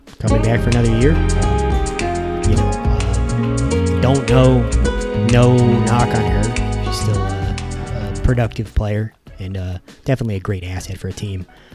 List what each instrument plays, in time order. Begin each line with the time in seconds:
0.24 synth keys F3 D#4, string section F3 G#3 C4 D#4 G5, kick, shaker
0.29 nylon-string guitar D#4, synth keys G4 G#4
0.44 shaker
0.56 upright bass F1
0.72 finger snap, kick, shaker
0.85 shaker
1.00 upright bass F1, shaker
1.10 synth keys F3 D#4
1.15 synth keys G4 G#4
1.30 shaker
1.42 upright bass C2, nylon-string guitar G#4, shaker
1.58 shaker
1.70 nylon-string guitar G4, kick
1.86 shaker
1.99 upright bass F1, nylon-string guitar F4, finger snap, shaker
2.15 shaker
2.44 upright bass F1, shaker
2.52 string section G#3 A#3 C#4, synth keys A#3 G#4, kick
2.57 nylon-string guitar G#4, synth keys C5 C#5, shaker
2.72 shaker
2.85 upright bass A#1, kick
3.00 finger snap, shaker
3.14 shaker
3.29 upright bass A#1, shaker
3.38 synth keys A#3 G#4
3.43 synth keys C#4 C5
3.58 shaker
3.71 upright bass F2, nylon-string guitar A#4, shaker
3.87 shaker
4.15 shaker
4.28 upright bass A#1, nylon-string guitar C5, finger snap, shaker
4.44 shaker
4.72 upright bass A#1, shaker
4.81 synth keys G#3 F#4, string section B3 D#4 F#5 A#5, kick
4.85 synth keys G#4 B4, nylon-string guitar B4, shaker
5.01 shaker
5.14 upright bass G#1
5.29 finger snap, kick, shaker
5.43 shaker
5.58 upright bass G#1, shaker
5.67 synth keys G#3 F#4
5.72 synth keys A#4 B4
5.87 shaker
5.99 upright bass D#2, nylon-string guitar G#4, shaker
6.15 shaker
6.27 kick
6.43 shaker
6.56 upright bass G#1, finger snap, shaker
6.72 shaker
6.86 nylon-string guitar F#4
7.00 upright bass G#1, shaker
7.10 synth keys E3 D4, string section E3 G3 B3 D4, kick, shaker
7.15 nylon-string guitar G4, synth keys G4 F#5
7.29 shaker
7.42 upright bass E1, kick
7.58 finger snap, shaker
7.71 shaker
7.86 upright bass E1, shaker
7.95 synth keys E3 D4
8.00 synth keys G4 F#5
8.15 shaker
8.28 upright bass B1, shaker
8.44 shaker
8.72 shaker
8.84 upright bass E1, finger snap, shaker
9.01 shaker
9.28 upright bass E1, shaker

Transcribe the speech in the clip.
coming back for another year. Um, you know, uh, I don't know, no knock on her. She's still a, a productive player and uh, definitely a great asset for a team.